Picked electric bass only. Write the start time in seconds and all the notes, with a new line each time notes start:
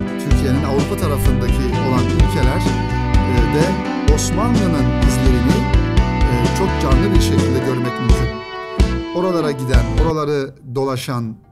0.31 E1
0.66 F#1
1.02 G1
1.49 B1
1.73 A1
1.97 F#1
2.19 G1
2.55 A1
2.91 B1
3.14 F#2
3.38 D2
4.08 G1
4.44 A1
4.79 B1
5.26 D2
5.50 B1
5.74 A1
5.97 B1
6.31 C2
6.67 D2
6.92 A2
7.15 F#2
8.10 B1
8.80 B1
9.74 A1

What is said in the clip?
Türkiye'nin Avrupa tarafındaki olan ülkeler de Osmanlı'nın izlerini çok canlı bir şekilde görmek mümkün. Oralara giden, oraları dolaşan